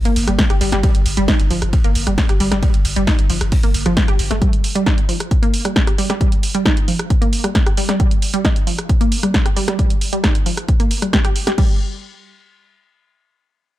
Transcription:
0.05 sub bass G1, synth arpeggio sound A#3, closed hi-hat
0.16 sub bass G1, open hi-hat, ride
0.28 sub bass G1, synth arpeggio sound G3, cross-stick, closed hi-hat
0.39 kick, snare, closed hi-hat, ride
0.50 sub bass G1, synth arpeggio sound G4, cross-stick, closed hi-hat, ride
0.61 sub bass G1, synth arpeggio sound G3, open hi-hat, ride
0.72 sub bass G1, synth arpeggio sound G3, cross-stick, snare, closed hi-hat
0.83 synth arpeggio sound G3, kick, closed hi-hat, ride
0.95 sub bass G1, closed hi-hat
1.06 sub bass G1, open hi-hat, ride
1.17 sub bass G1, synth arpeggio sound G3, snare, closed hi-hat
1.28 synth arpeggio sound D#4, kick, snare, closed hi-hat, ride
1.40 sub bass G1, snare, closed hi-hat
1.50 sub bass G1, synth arpeggio sound F3, open hi-hat, ride
1.62 sub bass G1, cross-stick, closed hi-hat
1.73 kick, closed hi-hat, ride
1.84 sub bass G1, synth arpeggio sound A#3, closed hi-hat
1.95 sub bass G1, open hi-hat, ride
2.07 sub bass G1, synth arpeggio sound G3, cross-stick, closed hi-hat
2.18 kick, snare, closed hi-hat, ride
2.29 sub bass G1, synth arpeggio sound G4, cross-stick, closed hi-hat
2.40 sub bass G1, synth arpeggio sound G3, open hi-hat, ride
2.51 sub bass G1, synth arpeggio sound G3, cross-stick, snare, closed hi-hat
2.63 synth arpeggio sound G3, kick, closed hi-hat, ride
2.74 sub bass G1, closed hi-hat, ride
2.85 sub bass G1, open hi-hat, ride
2.96 sub bass G1, synth arpeggio sound G3, closed hi-hat
3.07 synth arpeggio sound D#4, kick, snare, closed hi-hat, ride
3.19 sub bass G1, closed hi-hat
3.30 sub bass G1, synth arpeggio sound F3, open hi-hat, ride
3.41 sub bass G1, cross-stick, closed hi-hat, ride
3.52 kick, closed hi-hat, open hi-hat
3.63 sub bass G1, synth arpeggio sound A#3, closed hi-hat
3.74 sub bass G1, open hi-hat, ride
3.86 sub bass G1, synth arpeggio sound F3, cross-stick, closed hi-hat
3.97 synth arpeggio sound G3, kick, snare, closed hi-hat, ride
4.08 sub bass G1, synth arpeggio sound G4, cross-stick, closed hi-hat, ride
4.19 sub bass G1, open hi-hat, ride
4.31 sub bass G1, synth arpeggio sound A3, cross-stick, snare, closed hi-hat
4.42 synth arpeggio sound G3, kick, closed hi-hat
4.53 closed hi-hat
4.64 open hi-hat
4.75 synth arpeggio sound G3, closed hi-hat
4.86 synth arpeggio sound D#4, kick, snare, closed hi-hat
4.98 closed hi-hat
5.09 synth arpeggio sound F3, open hi-hat
5.20 cross-stick, closed hi-hat
5.31 kick, closed hi-hat
5.43 synth arpeggio sound A#3, closed hi-hat
5.54 open hi-hat
5.65 synth arpeggio sound G3, cross-stick, closed hi-hat
5.76 kick, snare, closed hi-hat
5.87 synth arpeggio sound G4, cross-stick, closed hi-hat
5.98 synth arpeggio sound G3, open hi-hat
6.10 synth arpeggio sound G3, cross-stick, snare, closed hi-hat
6.21 synth arpeggio sound G3, kick, closed hi-hat
6.32 closed hi-hat
6.43 open hi-hat
6.55 synth arpeggio sound G3, closed hi-hat
6.66 synth arpeggio sound D#4, kick, snare, closed hi-hat
6.77 closed hi-hat
6.88 synth arpeggio sound F3, open hi-hat
6.99 cross-stick, closed hi-hat
7.10 kick, closed hi-hat
7.22 synth arpeggio sound A#3, closed hi-hat
7.33 open hi-hat
7.44 synth arpeggio sound G3, cross-stick, closed hi-hat
7.55 kick, snare, closed hi-hat
7.67 synth arpeggio sound G4, cross-stick, closed hi-hat
7.77 synth arpeggio sound G3, open hi-hat
7.89 synth arpeggio sound G3, cross-stick, snare, closed hi-hat
8.00 synth arpeggio sound G3, kick, closed hi-hat
8.11 closed hi-hat
8.22 open hi-hat
8.34 synth arpeggio sound G3, closed hi-hat
8.45 synth arpeggio sound D#4, kick, snare, closed hi-hat
8.56 closed hi-hat
8.67 synth arpeggio sound F3, open hi-hat
8.79 cross-stick, closed hi-hat
8.89 kick, closed hi-hat
9.01 synth arpeggio sound A#3, closed hi-hat
9.12 open hi-hat
9.23 synth arpeggio sound G3, cross-stick, closed hi-hat
9.34 kick, snare, closed hi-hat
9.46 synth arpeggio sound G4, cross-stick, closed hi-hat
9.56 synth arpeggio sound G3, open hi-hat
9.68 synth arpeggio sound G3, cross-stick, snare, closed hi-hat
9.79 synth arpeggio sound G3, kick, closed hi-hat
9.90 closed hi-hat
10.01 open hi-hat
10.13 synth arpeggio sound G3, closed hi-hat
10.24 synth arpeggio sound D#4, kick, cross-stick, snare, closed hi-hat
10.35 closed hi-hat
10.46 synth arpeggio sound F3, open hi-hat
10.57 cross-stick, closed hi-hat
10.68 kick, closed hi-hat
10.80 synth arpeggio sound A#3, closed hi-hat
10.91 open hi-hat
11.02 synth arpeggio sound G3, cross-stick, closed hi-hat
11.13 synth arpeggio sound G4, kick, snare, closed hi-hat
11.25 synth arpeggio sound G4, cross-stick, closed hi-hat
11.36 open hi-hat
11.47 synth arpeggio sound G4, cross-stick, snare, closed hi-hat
11.58 synth arpeggio sound G3, kick, crash

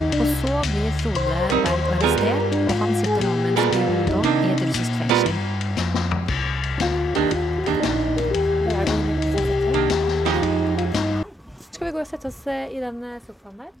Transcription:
Already playing: tonewheel organ D#2 D#4
0.11 tonewheel organ C2 D4, kick, ride
0.47 ride
0.63 tonewheel organ D2, kick, hi-hat pedal, ride
0.99 ride
1.15 tonewheel organ C2 C5, kick, ride
1.49 tonewheel organ C2 A#4, hollow-body jazz guitar G3 C4 D#4, ride
1.65 tonewheel organ D#2 C5, kick, hi-hat pedal, ride
2.00 hollow-body jazz guitar G3 B3 F4 A#4, tonewheel organ G#4, ride
2.17 tonewheel organ G2 A#4, kick, ride
2.51 tonewheel organ D4, ride
2.69 tonewheel organ G#2 F4, kick, hi-hat pedal, ride
3.04 tonewheel organ G#4, ride
3.20 tonewheel organ A#2 G4, kick, ride
3.56 hollow-body jazz guitar G3 B3 F4 A#4, tonewheel organ G#4, snare, ride
3.72 tonewheel organ B2, kick, hi-hat pedal, ride
3.76 tonewheel organ F4
3.88 tonewheel organ G2
4.05 tonewheel organ F2, kick, ride
4.09 tonewheel organ D#4
4.23 tonewheel organ C3, hollow-body jazz guitar D#3 A#3 D4, kick, ride
4.58 ride
4.74 tonewheel organ A#2, kick, hi-hat pedal, ride
5.09 hollow-body jazz guitar G3 B3 F4 A#4, ride
5.26 tonewheel organ G2, kick, ride
5.61 ride
5.77 tonewheel organ F2, snare, hi-hat pedal
5.94 snare
6.11 floor tom
6.28 tonewheel organ C2, kick, crash
6.63 ride
6.80 tonewheel organ D2 F4, kick, snare, hi-hat pedal, ride
7.15 tonewheel organ D2 G4, hollow-body jazz guitar D#3 A#3 D4, ride
7.31 tonewheel organ D#2 F4, kick, ride
7.58 tonewheel organ F#4
7.66 tonewheel organ D#2 G4, hollow-body jazz guitar D#3 A#3 D4, ride
7.80 tonewheel organ A#1 D4 D#4, kick, snare, hi-hat pedal, ride
8.17 tonewheel organ A#4, ride
8.31 tonewheel organ D#2 G4, kick, ride
8.66 tonewheel organ F4, ride
8.84 tonewheel organ D2 D#4, kick, snare, hi-hat pedal, ride
9.18 tonewheel organ D#4, ride
9.34 tonewheel organ G4, ride
9.38 tonewheel organ C2, kick
9.74 hollow-body jazz guitar D#3 A#3 D4, ride
9.89 tonewheel organ D#2, kick, snare, hi-hat pedal, ride
10.08 snare
10.25 hollow-body jazz guitar F3 G#3 D#4 G4, tonewheel organ F4, snare, ride
10.42 tonewheel organ F2 D#4, kick, ride
10.78 tonewheel organ F4, ride
10.94 tonewheel organ G2 D#4, kick, snare, hi-hat pedal, ride

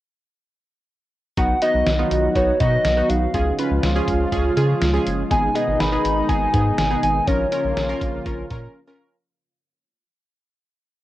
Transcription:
1.37 analog synth bass B1, analog synth pad D#3 F#3 B3 F#4, analog polysynth B3 D#4 F#4, soft synth lead F#5, kick, closed hi-hat
1.62 analog polysynth B3 D#4 F#4, soft synth lead D#5, closed hi-hat
1.74 analog synth bass B1
1.87 analog synth bass B1, snare, closed hi-hat
1.99 analog polysynth B3 D#4 F4
2.11 analog synth bass B1, soft synth lead D#5, closed hi-hat
2.35 analog synth bass B1, analog polysynth B3 D#4 F#4, soft synth lead C#5, kick, closed hi-hat
2.60 analog synth bass B2, analog polysynth B3 D#4 F#4, soft synth lead D#5, kick, closed hi-hat
2.85 analog synth bass B1, snare, closed hi-hat
2.97 analog polysynth B3 D#4 F#4
3.09 analog synth bass B1, soft synth lead F5, closed hi-hat
3.34 analog synth bass C#2, analog synth pad C#3 F3 G#3 F4, analog polysynth C#4 F4 G#4, kick, closed hi-hat
3.59 analog polysynth C#4 F4 B4, closed hi-hat
3.71 analog synth bass C#2
3.83 analog synth bass C#2, snare, closed hi-hat
3.96 analog polysynth C#4 F4 G#4
4.08 analog synth bass C#2, kick, closed hi-hat
4.32 analog synth bass C#2, analog polysynth C#4 F4 G#4, kick, closed hi-hat
4.57 analog synth bass C#3, analog polysynth C#4 F4 G#4, closed hi-hat
4.82 analog synth bass C#2, snare, closed hi-hat
4.94 analog polysynth C#4 F4 G#4
5.06 analog synth bass F#1, closed hi-hat
5.31 analog synth bass G#1, analog synth pad B2 D#3 D#4, analog polysynth B3 D#4 G#4, soft synth lead G#5, kick, closed hi-hat
5.55 analog polysynth B3 D#4 G#4, soft synth lead D#5, closed hi-hat
5.68 analog synth bass G#1
5.80 analog synth bass G#1, soft synth lead B5, snare, closed hi-hat
5.92 analog polysynth B3 D#4 G#4
6.05 analog synth bass G#1, closed hi-hat
6.29 analog synth bass G#1, analog polysynth B3 D#4 G#4, soft synth lead G#5, kick, closed hi-hat
6.54 analog synth bass G#2, analog polysynth B3 D#4 G#4, kick, closed hi-hat
6.78 analog synth bass G#1, soft synth lead G#5, snare, closed hi-hat
6.91 analog polysynth B3 D#4 G#4
7.03 analog synth bass G#1, soft synth lead G#5, closed hi-hat
7.27 analog synth bass A#1, analog synth pad C#3 F3 A#3 F4, analog polysynth C#4 F4 A#4, soft synth lead C#5, kick, closed hi-hat
7.52 analog polysynth C#4 F4 A#4, closed hi-hat
7.64 analog synth bass A#1
7.76 analog synth bass A#1, snare, closed hi-hat
7.89 analog polysynth C#4 F4 A#4
8.01 analog synth bass A#1, kick, closed hi-hat
8.26 analog synth bass A#1, analog polysynth C#4 F4 A#4, kick, closed hi-hat
8.50 analog synth bass A#2, analog polysynth C#4 F4 A#4, kick, closed hi-hat
8.87 analog polysynth C#4 F4 A#4

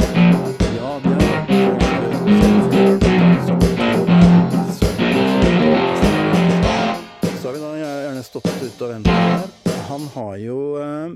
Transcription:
0.00 kick, snare, tambourine
0.15 overdriven electric guitar A#2 F3, tambourine
0.30 overdriven electric guitar F2 C3, tambourine
0.45 muted overdriven electric guitar stroke, tambourine
0.60 kick, snare, crash
0.90 tambourine
1.05 overdriven electric guitar F2 C3
1.19 overdriven electric guitar G#2 D#3, kick, snare, tambourine, crash
1.34 muted overdriven electric guitar stroke
1.49 overdriven electric guitar C3 G3, tambourine
1.66 overdriven electric guitar F2 C3
1.79 overdriven electric guitar F2 C3, kick, snare, tambourine, crash
1.95 overdriven electric guitar F2 C3
2.12 overdriven electric guitar F2 C3, tambourine
2.27 overdriven electric guitar G#2 D#3 G#3
2.41 kick, snare, tambourine, crash
2.58 overdriven electric guitar F2 C3, tambourine
2.71 overdriven electric guitar C3 G3, tambourine
2.86 muted overdriven electric guitar stroke, tambourine
3.01 overdriven electric guitar B2 F#3, kick, snare, crash
3.18 overdriven electric guitar F2 C3
3.32 overdriven electric guitar F2 C3, tambourine
3.48 overdriven electric guitar F2 C3
3.60 kick, snare, tambourine, crash
3.77 overdriven electric guitar A#2 F3
3.92 overdriven electric guitar F2 C3, tambourine
4.07 overdriven electric guitar F2 C3 F3
4.22 kick, snare, tambourine, crash
4.37 overdriven electric guitar F2 C3
4.50 overdriven electric guitar F2 C3, tambourine
4.68 muted overdriven electric guitar stroke
4.82 kick, snare, tambourine, crash
4.99 overdriven electric guitar A#2 F3
5.12 overdriven electric guitar C3 G3 C4, tambourine
5.27 tambourine
5.42 overdriven electric guitar A#2 F3, kick, snare, crash
5.58 overdriven electric guitar D#3 A#3
5.73 overdriven electric guitar F2 C3 F3
5.87 tambourine
6.02 overdriven electric guitar G#2 D#3 G#3, kick, snare, tambourine, crash
6.33 overdriven electric guitar F2 C3 F3, snare, tambourine
6.48 snare
6.62 overdriven electric guitar F3 A3 C4 F4, kick, crash, tambourine
6.77 tambourine
6.94 tambourine
7.22 snare, open hi-hat, tambourine
7.54 tambourine
7.84 open hi-hat
8.15 tambourine
8.32 tambourine
8.44 snare, open hi-hat, tambourine
8.62 tambourine
9.05 overdriven electric guitar F3 A3 C4 F4, kick, open hi-hat, tambourine
9.20 tambourine
9.37 tambourine
9.66 snare, open hi-hat, tambourine
9.99 tambourine

